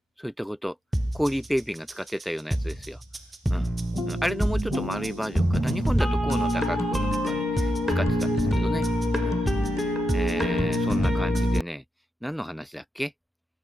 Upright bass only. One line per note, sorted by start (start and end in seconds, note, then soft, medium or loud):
3.46 4.23 A#1 medium
4.40 4.56 G#1 medium
5.35 5.51 F2 medium
5.53 5.87 A#2 medium
5.85 5.97 G#1 medium
6.94 7.09 G#1 medium
7.89 8.04 F2 medium
8.06 8.39 A#2 medium
8.38 8.49 G#1 loud
8.51 9.28 A#1 medium
9.46 9.62 G#1 medium
10.41 10.56 F2 medium
10.59 10.92 A#2 medium
10.90 11.02 G#1 loud
11.04 11.61 A#1 loud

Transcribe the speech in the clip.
そういったこと。コーリーペイピンが使ってたようなやつですよ。うん。うん、あれのもうちょっと丸いバージョンかな。日本だと河野高明プロとかね、使ってたんですけどね。うん。えー、そんな感じでね、何の話だっけ？